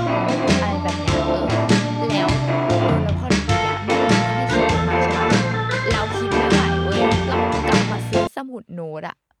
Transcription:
Already playing: A#2
0.06 D3 F3 C4 C#4 E4
0.11 D4
0.27 B3, snare, ride
0.31 C4
0.38 D3 F3 C4 E4
0.47 F2, snare, ride
0.68 muted clean electric guitar stroke
0.72 D4
0.88 snare, ride
1.07 D2 F3 A3 C4 E4, kick, snare, ride
1.28 muted clean electric guitar stroke
1.48 A2 D3 F3 C4 E4, snare, ride
1.68 A#2, muted clean electric guitar stroke, snare, ride
2.08 D3, snare, ride
2.17 D3 F3 C4 E4
2.27 C3, muted clean electric guitar stroke, kick, snare, ride
2.48 D3 F3 C4 E4
2.68 A2 F3 A3 C4 F4, snare, ride
2.78 D3 F3 C4 E4
2.89 F2, high tom
3.09 muted clean electric guitar stroke, kick
3.29 D2, snare
3.48 G1 A#3 F4 A4, kick, snare, ride
3.69 muted clean electric guitar stroke
3.88 F3 G3 A3 A#3 D4 F4 A4, snare, ride
4.08 A#1, muted clean electric guitar stroke, snare, ride
4.49 D2 F3 A3 A#3 D4 B4, snare, ride
4.53 C5
4.60 G3 A#3 F4 A4
4.69 E2, muted clean electric guitar stroke, kick, snare, ride
4.74 A4
4.91 G3 A#3 F4 A4 C5
5.10 A4, snare, ride
5.21 G3 A#3 F4 A4
5.29 A#1 B4, snare, ride
5.33 C5
5.51 A4, muted clean electric guitar stroke
5.69 B4 C5, snare, ride
5.90 G1 A4, kick, snare, ride
6.10 G4, muted clean electric guitar stroke
6.30 D2 G3 A#3 F4 A4, snare, ride
6.50 E2, muted clean electric guitar stroke, snare, ride
6.91 G2 F3 A3 A#3 D4, snare, ride
7.01 G3 A#3 F4 A4
7.11 F2, muted clean electric guitar stroke, kick, snare, ride
7.32 G3 A#3 F4 A4
7.52 D2, snare, ride
7.64 G3 A#3 F4 A4
7.72 A#1, snare, ride
7.92 muted clean electric guitar stroke
8.13 G1 F3 A3 C4 F4, snare, ride

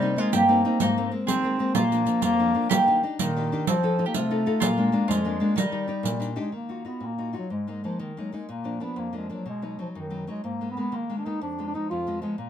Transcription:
Already playing: C3 G3 D#4
0.02 A#3 C4 D#4
0.16 G#3 A#3 C4 D#4 F4
0.32 G2 A#3 G4, riq
0.49 A#3 C4 D#4
0.65 A#3 C4 D#4
0.80 G#2 A#3 D#4, riq
0.97 G#3 A#3 C4
1.11 G#3 A#3 C4
1.27 D#3 C4 G#4, riq
1.43 G#3 A#3 C4
1.59 G#3 A#3 C4
1.75 A#2 A#3 F4, riq
1.92 F3 A#3 D4, riq
2.06 F3 A#3 D4, riq
2.22 F2 A#3 F4, riq
2.40 F3 A#3 D4
2.54 F3 A#3 D4
2.70 D#3 A#3 G4, riq
2.87 D4 D#4 G4
3.03 D4 D#4 G4
3.19 A#2 D#3 A#3, riq
3.37 D4 D#4 G4
3.52 D4 D#4 G4
3.67 F3 C4, riq
3.83 D#4 F4 A4
3.98 D#4 F4 A4
4.06 A#3 G4
4.14 C3 A3 F4, riq
4.31 D#4 F4 A4
4.46 D#4 F4 A4
4.60 A#2 A#3 F4, riq
4.78 G#3 A#3 D4
4.92 G#3 A#3 D4
5.08 F2 G#3 F4, riq
5.25 G#3 A#3 D4
5.40 G#3 A#3 D4
5.56 D#3 G3 D#4, riq
5.72 D#4 G4 D5
5.88 D#4 G4 D5
6.03 A#2, riq
6.20 D4 D#4 G4, riq
6.36 D4 D#4 G4
6.40 G#3
6.52 D#3 A#3
6.69 D#4 F4 F#4
6.85 B3 D#4 F4 F#4
7.00 A#2
7.05 A#3
7.18 D#4 F4 F#4
7.33 D#4 F4 F#4
7.38 F#3
7.50 G#2 G#3
7.67 G#3 A#3 D#4
7.84 F3 G#3 A#3 D#4
7.99 D#3
8.17 F#3 G#3 A#3 D#4
8.32 G#3 A#3 D#4
8.49 A#2 A#3
8.64 F3 A#3 D4
8.80 F3 A#3 B3 D4
8.96 F2 A#3
9.13 F3 A#3 D4
9.17 G#3
9.29 F3 F#3 A#3 D4
9.46 B2 G#3
9.62 F#3 G#3 B3 D#4
9.79 F3 F#3 B3 D#4
9.95 F#2 D#3
10.10 F#3 B3 D#4
10.27 F#3 G#3 B3 D#4
10.44 G#2 A#3
10.61 G#3 A#3 B3
10.71 B3
10.77 G#3 A#3 B3
10.92 D#3 A#3
11.10 G#3 A#3 B3
11.18 D4
11.26 G#3 A#3 B3 D#4
11.41 F2 D4
11.59 F3 G#3 B3
11.67 D4
11.74 F3 G#3 B3 D#4
11.90 F2 F4
12.07 F3 G#3 B3
12.22 F3 G#3 B3
12.37 A#2 A#3

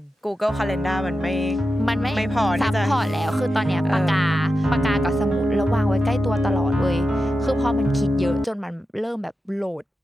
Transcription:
0.48 C#2
0.84 G#3
1.20 C#4
1.58 G#2
1.94 G#3
2.30 C#4
2.66 G#2
3.00 G#3
3.31 C4
3.65 D#3
3.99 G#3
4.30 C4
4.64 C#2
4.96 G#3
5.31 C#4
5.66 G#2
6.01 G#3
6.35 C#4
6.72 C#2
7.08 A3
7.46 C#4
7.85 C#3
8.23 A3

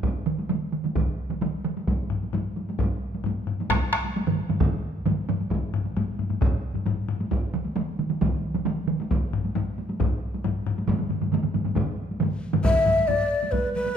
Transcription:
0.03 taiko, taiko high
0.26 taiko mid
0.38 taiko high
0.49 taiko mid, taiko high
0.72 taiko mid
0.84 taiko mid, taiko high
0.96 taiko, taiko mid, taiko high
1.30 taiko mid, taiko high
1.42 taiko mid, taiko high
1.65 taiko mid
1.77 taiko high
1.87 taiko, taiko high
2.10 taiko low-mid
2.23 taiko high
2.33 taiko low-mid, taiko high
2.57 taiko high
2.69 taiko high
2.79 taiko, taiko low-mid, taiko high
3.15 taiko high
3.24 taiko low-mid, taiko high
3.47 taiko low-mid
3.60 taiko high
3.70 taiko rim, taiko, taiko high
3.93 taiko rim
4.05 taiko high
4.16 taiko high
4.27 taiko low-mid, taiko mid
4.39 taiko high
4.50 taiko low-mid, taiko mid, taiko high
4.61 taiko, taiko low-mid, taiko mid, taiko high
5.06 taiko low-mid, taiko mid, taiko high
5.29 taiko low-mid, taiko mid
5.41 taiko high
5.51 taiko, taiko high
5.74 taiko low-mid
5.85 taiko high
5.97 taiko low-mid, taiko high
6.19 taiko low-mid, taiko high
6.30 taiko low-mid, taiko high
6.41 taiko, taiko low-mid, taiko high
6.74 taiko low-mid, taiko high
6.86 taiko low-mid, taiko high
7.09 taiko low-mid
7.20 taiko high
7.31 taiko, taiko high
7.54 taiko mid
7.65 taiko high
7.76 taiko mid, taiko high
7.99 taiko mid, taiko high
8.10 taiko mid, taiko high
8.21 taiko, taiko mid, taiko high
8.55 taiko mid, taiko high
8.66 taiko mid, taiko high
8.88 taiko mid
9.00 taiko high
9.11 taiko, taiko high
9.33 taiko low-mid
9.45 taiko high
9.55 taiko low-mid, taiko high
9.78 taiko high
9.89 taiko high
10.00 taiko, taiko low-mid, taiko high
10.34 taiko high
10.44 taiko low-mid, taiko high
10.67 taiko low-mid
10.78 taiko high
10.88 taiko, taiko low-mid, taiko mid, taiko high
10.99 taiko low-mid, taiko mid
11.10 taiko low-mid, taiko mid
11.22 taiko low-mid, taiko mid, taiko high
11.32 taiko low-mid, taiko mid, taiko high
11.43 taiko low-mid, taiko mid
11.54 taiko low-mid, taiko mid, taiko high
11.65 taiko low-mid, taiko mid, taiko high
11.75 taiko, taiko low-mid, taiko mid, taiko high
12.11 taiko high
12.20 taiko low-mid, taiko mid, taiko high
12.53 taiko low-mid, taiko mid, taiko high
12.64 E5, taiko, taiko low-mid, taiko high
12.86 taiko low-mid, taiko high
12.99 taiko high
13.08 D5, taiko low-mid, taiko high
13.43 taiko high
13.52 B4, taiko, taiko high
13.74 B4, taiko high
13.86 taiko high

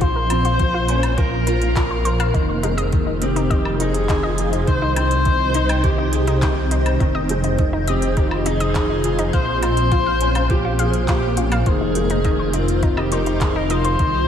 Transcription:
Already playing: F4 C5 D#5 F5
0.01 A#1 F3 A#3 F4 C5, kick, closed hi-hat
0.13 A#4
0.30 C4, closed hi-hat, low woodblock
0.45 F4, closed hi-hat
0.59 F3, kick, closed hi-hat
0.74 F4
0.89 C#4 A#4, closed hi-hat
1.03 closed hi-hat, low woodblock
1.18 F3 F4 A#4, kick, closed hi-hat
1.47 F4 A#4, closed hi-hat
1.62 closed hi-hat
1.76 F3 A#4, kick, clap, closed hi-hat
1.91 C5
2.05 A#4 C5, closed hi-hat
2.20 F5, closed hi-hat, low woodblock
2.34 D#3 D#4 F4, kick, closed hi-hat
2.63 G#3 D#4, closed hi-hat
2.78 D#5, closed hi-hat
2.92 D#3, kick, closed hi-hat
3.07 D#4
3.22 C4 G4, closed hi-hat
3.36 D#4 D#5 F5, closed hi-hat
3.50 D#3 D#5, kick, closed hi-hat
3.65 low woodblock
3.80 D#4 G#4, closed hi-hat
3.94 closed hi-hat
4.09 D#3 D#4, kick, clap, closed hi-hat
4.23 D#5
4.38 F4, closed hi-hat
4.53 D#4, closed hi-hat
4.67 C2 D#3 C4 C5, kick, closed hi-hat
4.82 D#4
4.96 C4 C5 G5, closed hi-hat, low woodblock
5.11 closed hi-hat
5.25 D#3 D#4, kick, closed hi-hat
5.54 D#4, closed hi-hat
5.69 G5, closed hi-hat, low woodblock
5.83 D#3 G4, kick, closed hi-hat
5.98 D#4
6.13 G4 G#4, closed hi-hat
6.27 D#4, closed hi-hat
6.42 D#3 G4 G5, kick, clap, closed hi-hat
6.71 D#4 C5, closed hi-hat
6.86 closed hi-hat, low woodblock
7.00 F1 D#3 D#4 F4, kick, closed hi-hat
7.15 D#5
7.29 G#3, closed hi-hat
7.44 D#4, closed hi-hat
7.58 D#3, kick, closed hi-hat
7.73 D#4
7.88 C4 G4 D#5, closed hi-hat
8.02 G#5, closed hi-hat
8.09 G#4
8.17 D#3 D#4 G4, kick, closed hi-hat
8.28 F4, low woodblock
8.37 G4
8.46 D#4 G#4, closed hi-hat
8.60 D#5, closed hi-hat
8.75 D#3, kick, clap, closed hi-hat
8.90 D#4
9.04 F4, closed hi-hat
9.19 D#4, closed hi-hat
9.33 A#1 F3 A#3 C5 F5, kick, closed hi-hat
9.63 C4 F4 C5, closed hi-hat, low woodblock
9.77 closed hi-hat
9.92 F3 F4, kick, closed hi-hat
10.06 F5
10.11 A#4
10.21 C#4, closed hi-hat
10.35 F4, closed hi-hat, low woodblock
10.50 F3 G4, kick, closed hi-hat
10.65 F4
10.79 F4 G#4 F5, closed hi-hat
10.94 closed hi-hat
11.08 F3 F4 G4, kick, clap, closed hi-hat
11.37 C#4 F4, closed hi-hat
11.52 F5, closed hi-hat, low woodblock
11.66 F1 D#3 F4 G#4 C5, kick, closed hi-hat
11.81 D#4
11.95 G#3, closed hi-hat
12.10 D#4, closed hi-hat
12.24 D#3 D#5, kick, closed hi-hat
12.39 C5
12.48 D#5
12.53 C4 D#4 F4, closed hi-hat
12.68 F5, closed hi-hat
12.83 D#3 D#4, kick, closed hi-hat
12.97 G4 D#5, low woodblock
13.12 D#4 C5, closed hi-hat
13.26 D#4, closed hi-hat
13.41 D#3 G#4, kick, clap, closed hi-hat
13.56 D#4 A#4
13.70 F4 C5 D#5, closed hi-hat
13.85 C5, closed hi-hat
13.99 C2 D#3 C4 D#4, kick, closed hi-hat

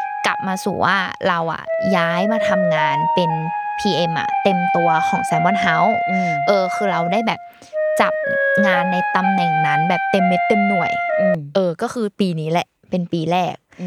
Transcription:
Already playing: G#5
1.67 E5
2.26 D#5
2.77 A#5
3.30 G#5
4.31 G5
5.30 F5
7.73 D#5
8.24 C#5
8.73 G#5
9.24 G5
10.18 F5
11.10 D#5

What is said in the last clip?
กลับมาสู่ว่าเราอะย้ายมาทำงานเป็น PM อะเต็มตัวของ s ซ l m o n House อืมเออ คือเราได้แบบ จับงานในตำแหน่งนั้นแบบเต็มเม็ดเต็มหน่วยอืมเออ ก็คือปีนี้แหละ เป็นปีแรกม